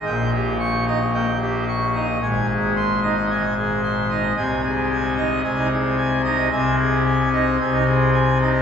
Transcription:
<<
  \new Staff \with { instrumentName = "Pipe organ" } { \time 4/4 \key aes \major \tempo 4 = 111 << { g''8 g'8 des'''8 ees''8 g''8 g'8 des'''8 ees''8 | aes''8 aes'8 c'''8 ees''8 aes''8 aes'8 c'''8 ees''8 | aes''8 aes'8 aes''8 ees''8 aes''8 aes'8 aes''8 ees''8 | \key aes \lydian aes''8 aes'8 aes''8 ees''8 aes''8 aes'8 aes''8 ees''8 | } \\ { bes,4. ees'16 r16 bes16 r4 r16 ees'16 r16 | aes,4. ees'16 r16 ees16 r4 r16 ees'16 r16 | c4. ees'16 r16 c16 ees'16 r4 ees'16 r16 | c4. ees'16 r16 c16 ees'16 r4 ees'16 r16 | } >> }
  \new Staff \with { instrumentName = "Pipe organ" } { \clef bass \time 4/4 \key aes \major bes,,1 | aes,,1 | c,2 c,2 | \key aes \lydian c,2 c,2 | }
>>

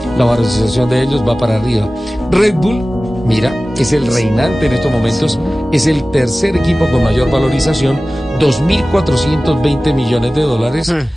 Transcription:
<<
  \new Staff \with { instrumentName = "Violin" } { \time 6/8 \key e \lydian \tempo 4. = 55 b'8 b'8 gis'8 gis'4 r8 | r4. dis''8 b'8 cis''8 | dis''4 r2 | dis''4 e''4 cis''4 |
b'8 b'8 gis'8 gis'4 r8 | }
  \new Staff \with { instrumentName = "Grand piano" } { \time 6/8 \key e \lydian <b, b dis'>8 b8 dis'8 b4 dis'8 | b,8 fis8 ais,8 dis'4 ais8 | fis,8 fis8 ais8 dis'4 ais8 | e8 b8 dis8 b4 dis'8 |
b,8 b8 dis'8 b4 dis'8 | }
  \new Staff \with { instrumentName = "Tonewheel organ" } { \time 6/8 \key e \lydian <gis gis'>2. | fis2. | cis'2. | <gis b gis'>2.~ |
<gis b gis'>2. | }
  \new Staff \with { instrumentName = "Fingered electric bass" } { \clef bass \time 6/8 \key e \lydian r2. | r2. | r2. | e,2. |
e,2. | }
>>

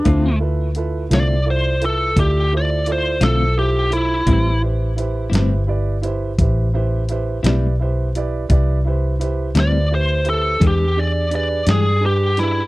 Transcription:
<<
  \new Staff \with { instrumentName = "Lead electric guitar" } { \time 12/8 \key a \minor \tempo 4. = 57 d'8 r4 d''8 c''8 a'8 g'8 d''8 c''8 a'8 g'8 e'8~ | e'8 r1 r4. | r4. d''8 c''8 a'8 g'8 d''8 d''8 gis'8 g'8 e'8 | }
  \new Staff \with { instrumentName = "Upright piano" } { \time 12/8 \key a \minor <e' f' a' c''>8 <e' f' a' b'>8 <e' f' a' b'>8 <e' f' a' c''>8 <e' f' a' d''>8 <e' f' a' b'>8 <e' f' a' d''>8 <e' f' a' c''>8 <e' f' a' d''>8 <e' f' a' c''>8 <e' f' a' c''>8 <e' f' a' c''>8 | <e' g' b' c''>8 <e' g' b' c''>8 <e' g' b' c''>8 <e' g' b' c''>8 <e' g' b' d''>8 <e' g' b' c''>8 <e' g' b' c''>8 <e' g' b' c''>8 <e' g' b' c''>8 <e' g' b' d''>8 <e' g' b' c''>8 <e' g' b' d''>8 | <e' g' b' d''>8 <e' g' b' c''>8 <e' g' b' c''>8 <e' g' b' c''>8 <e' g' b' c''>8 <e' g' b' c''>8 <d' g' gis' b'>8 <d' g' gis' d''>8 <d' g' gis' b'>8 <d' g' gis' d''>8 <d' g' gis' b'>8 <d' g' gis' b'>8 | }
  \new Staff \with { instrumentName = "Clean electric guitar" } { \time 12/8 \key a \minor <d a c' f'>8 r4 <d a c' f'>8 r2 r8 <d a c' f'>8 r4 | <a, g c' e'>8 r4 <a, g c' e'>8 r2 r8 <a, g c' e'>8 r4 | r4. <a, g c' e'>8 r4 <e gis d' g'>8 r4 <e gis d' g'>8 r4 | }
  \new Staff \with { instrumentName = "Fingered electric bass" } { \clef bass \time 12/8 \key a \minor d,4. c,4. d,4. b,,4. | a,,4. g,,4. a,,4. b,,4. | c,4. d,4. e,4. g,4. | }
  \new DrumStaff \with { instrumentName = "Drums" } \drummode { \time 12/8 <hh bd>4 hh8 <hh sn>4 hh8 <hh bd>4 hh8 <hh sn>4 hh8 | <hh bd>4 hh8 <hh sn>4 hh8 <hh bd>4 hh8 <hh sn>4 hh8 | <hh bd>4 hh8 <hh sn>4 hh8 <hh bd>4 hh8 <hh sn>4 <hh sn>8 | }
>>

